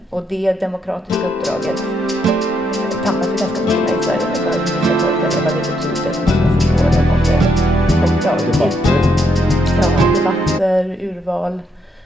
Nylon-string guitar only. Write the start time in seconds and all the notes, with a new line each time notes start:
1.10 A3 C4 E4 G4 B4
2.24 A3 C4 E4 G4 D5
3.67 A3 D4 E4 F4 C5
4.82 A3 D4 E4 F4 C5
6.27 G3 D4 E4 F#4 B4
7.40 G3 D4 E4 F#4
7.44 D5
8.84 G#3 D#4 F4 G4 C5
9.97 G#3 D#4 F4 G4 C5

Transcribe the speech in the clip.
Och det demokratiska uppdraget eh, tampas vi ganska mycket med i Sverige nu. Hur vi ska tolka det, vad det betyder, hur man ska förstå det. Om det ja, debatter? Ja, debatter, urval.